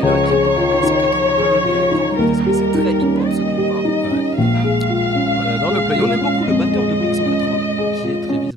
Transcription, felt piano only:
\new Staff \with { instrumentName = "Felt piano" } { \time 4/4 \key bes \dorian \tempo 4 = 57 des,16 aes'16 f'16 ees'8 aes'16 f'16 ees'16 ees,16 g'16 ees'16 des'8 g'16 ees'16 des'16 | bes,,16 aes'16 f'16 des'8 aes'16 f'16 des'16 f,16 aes'16 f'16 des'8 aes'16 f'16 des'16 | }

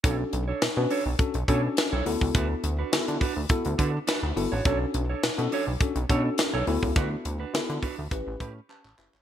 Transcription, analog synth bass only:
\new Staff \with { instrumentName = "Analog synth bass" } { \clef bass \time 4/4 \key d \major \tempo 4 = 104 b,,8 b,,8 b,16 b,16 r16 b,,16 r16 b,,16 b,8 r16 b,,16 d,16 cis,16 | d,8 d,8 d16 d16 r16 d,16 r16 d,16 d8 r16 d,16 g,,16 a,,16 | b,,8 b,,8 b,16 b,16 r16 b,,16 r16 b,,16 b,8 r16 b,,16 d,16 cis,16 | d,8 d,8 d16 d16 r16 d,16 a,,16 a,,16 a,8 r16 a,,16 fis,,16 g,,16 | }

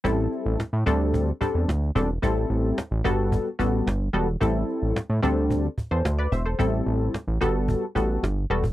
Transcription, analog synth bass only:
\new Staff \with { instrumentName = "Analog synth bass" } { \clef bass \time 4/4 \key a \dorian \tempo 4 = 110 a,,8 r16 a,,16 a,16 a,16 d,4 r16 e,16 d,8 e,,8 | a,,8 a,,8 r16 a,,16 g,,8. r16 a,,8 g,,8 e,,8 | a,,8 r16 a,,16 a,16 a,16 d,4 r16 e,16 d,8 e,,8 | a,,8 a,,8 r16 a,,16 g,,8. r16 a,,8 g,,8 e,,8 | }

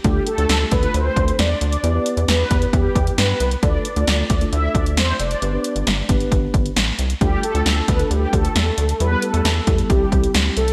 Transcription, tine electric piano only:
\new Staff \with { instrumentName = "Tine electric piano" } { \time 4/4 \key d \dorian \tempo 4 = 134 <a d' f' a'>8 r16 <a d' f' a'>8. r16 <a d' f' a'>4~ <a d' f' a'>16 r4 | <b e' g' b'>16 <b e' g' b'>8. r8 <b e' g' b'>4~ <b e' g' b'>16 r4 r16 | <a d' f' a'>8 r16 <a d' f' a'>8. r16 <a d' f' a'>4~ <a d' f' a'>16 r4 | <b d' g' b'>16 <b d' g' b'>8. r8 <b d' g' b'>4~ <b d' g' b'>16 r4 r16 |
<a d' f' a'>8 r16 <a d' f' a'>8. r16 <a d' f' a'>4~ <a d' f' a'>16 r4 | <g b e' g'>16 <g b e' g'>8. r8 <g b e' g'>8 <g c' e' g'>4. r8 | }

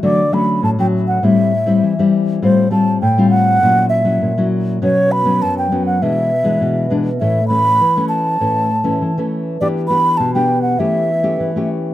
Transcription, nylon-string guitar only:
\new Staff \with { instrumentName = "Nylon-string guitar" } { \time 4/4 \key a \mixolydian \tempo 4 = 100 << { <fis a cis'>16 r16 <fis a cis'>8. <fis a cis'>8. <g c' e'>8 r16 <g c' e'>8 <g c' e'>8. | <g c' f'>8 <g c' f'>8 r16 <g c' f'>8. <fis cis' e'>8. <fis cis' e'>8 <fis cis' e'>8. | <fis b cis'>8. <fis b cis'>8. <fis b cis'>8 <e gis d'>8 r16 <e gis d'>8. <e gis d'>16 r16 | <e a cis'>16 r16 <e a cis'>8 r16 <e a cis'>8. <e a cis'>8 r16 <e a cis'>8 <e a cis'>8. |
<b d' g'>8 <b d' g'>8. <b d' g'>8. <a cis' g'>8 r16 <a cis' g'>8 <a cis' g'>8. | } \\ { d4 a,4 a,4 e4 | a,4 a,4 ais,4 ais,4 | b,4 fis,4 b,4 b,4 | a,4 e4 a,4 e4 |
e4 b,4 e4 e4 | } >> }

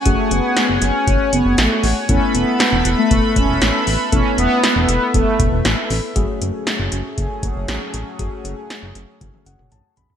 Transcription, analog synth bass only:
\new Staff \with { instrumentName = "Analog synth bass" } { \clef bass \time 4/4 \key fis \minor \tempo 4 = 118 fis,,16 r16 fis,,16 r8 fis,,16 fis,,16 r16 fis,,16 r16 fis,,16 fis,,16 a,,16 r16 a,,16 r16 | e,,16 r16 e,,16 r8 e,,16 e,,16 r16 e,,16 r16 e,,16 e,,16 a,,16 r16 a,,16 r16 | e,,16 r16 e,,16 r8 e,,16 e,,16 r16 e,,16 r16 e,,16 e,,16 a,,16 r16 a,,16 r16 | fis,,16 r16 fis,,16 r8 fis,,16 fis,,16 r16 fis,,16 r16 fis,,16 fis,,16 a,,16 r16 a,,16 r16 |
fis,,16 r16 fis,,16 r8 fis,,16 fis,,16 r16 fis,,16 r16 fis,,16 fis,,16 a,,16 r16 a,,16 r16 | }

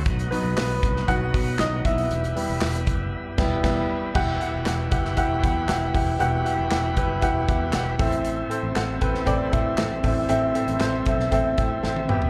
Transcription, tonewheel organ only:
<<
  \new Staff \with { instrumentName = "Tonewheel organ" } { \time 4/4 \key e \minor \tempo 4 = 117 dis'1 | e'1 | <e e' b'>1~ | <e e' b'>2.~ <e e' b'>8 e'8~ |
e'1~ | e'1 | }
  \new Staff \with { instrumentName = "Tonewheel organ" } { \time 4/4 \key e \minor << { b1~ | b1 | g'1~ | g'2.~ g'8 c'8~ |
c'1~ | c'2.~ c'8 b8 | } \\ { fis1 | g1 | fis'1~ | fis'2.~ fis'8 a8~ |
a1~ | a2.~ a8 g8 | } >> }
>>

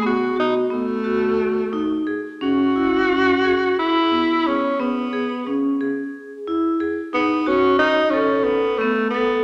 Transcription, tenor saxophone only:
\new Staff \with { instrumentName = "Tenor saxophone" } { \time 7/8 \key cis \minor \tempo 4 = 89 fis'8 dis'8 a2 r8 | fis'2 e'4 cis'8 | b4 r2 r8 | b8 cis'8 dis'8 cis'8 b8 a8 b8 | }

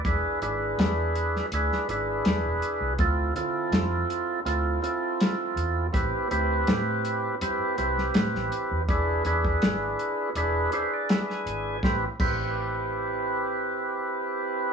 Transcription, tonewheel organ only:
\new Staff \with { instrumentName = "Tonewheel organ" } { \time 4/4 \key a \minor \tempo 4 = 81 << { r1 | r1 | r1 | r2 r8 c''16 d''16 e''16 gis''8. |
r1 | } \\ { <d' e' gis' b'>8 <d' e' gis' b'>4. <d' e' gis' b'>8 <d' e' gis' b'>4. | <c' e' f' a'>8 <c' e' f' a'>4. <c' e' f' a'>8 <c' e' f' a'>4. | <c' e' g' b'>8 <c' e' g' b'>4. <c' e' g' b'>8 <c' e' g' b'>4. | <d' e' gis' b'>8 <d' e' gis' b'>4. <d' e' gis' b'>8 <d' e' gis' b'>4. |
<c' e' g' b'>8 <c' e' g' b'>2.~ <c' e' g' b'>8 | } >> }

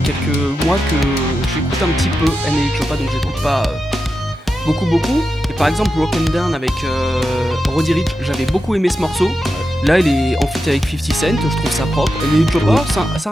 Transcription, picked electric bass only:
\new Staff \with { instrumentName = "Picked electric bass" } { \clef bass \time 4/4 \key aes \major \tempo 4 = 109 f,,16 f,,8 r16 des,8. f,,8 f,,16 bes,,16 f,,16 c,8 f,,16 aes,,16 | aes,,16 aes,,16 aes,,8 bes,,16 aes,,8 aes,,8 aes,,16 bes,,16 aes,,8 aes,,16 aes,,16 r16 | aes,,16 aes,,16 aes,,8 bes,,16 aes,,8 aes,,8 aes,,16 bes,,16 aes,,8 aes,,16 aes,,16 r16 | f,,16 f,,16 f,,8 g,,16 f,,8 f,,8 f,,16 aes,,16 f,,8 f,,16 f,,16 r16 |
f,,16 f,,16 f,,8 g,,16 f,,8 f,,16 ees,8. aes,,16 f,,8 ees,8 | aes,,16 aes,,16 aes,,8 bes,,16 aes,,8 aes,,8 aes,,16 bes,,16 aes,,8 aes,,16 aes,,16 r16 | }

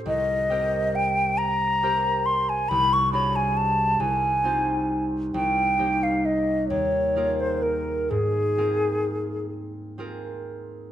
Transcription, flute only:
\new Staff \with { instrumentName = "Flute" } { \time 6/8 \key aes \major \tempo 4. = 45 ees''4 g''8 bes''4 c'''16 aes''16 | ces'''16 cis'''16 ces'''16 gis''16 a''8 aes''4~ aes''16 r16 | g''8. f''16 ees''8 des''8. c''16 bes'8 | aes'4. r4. | }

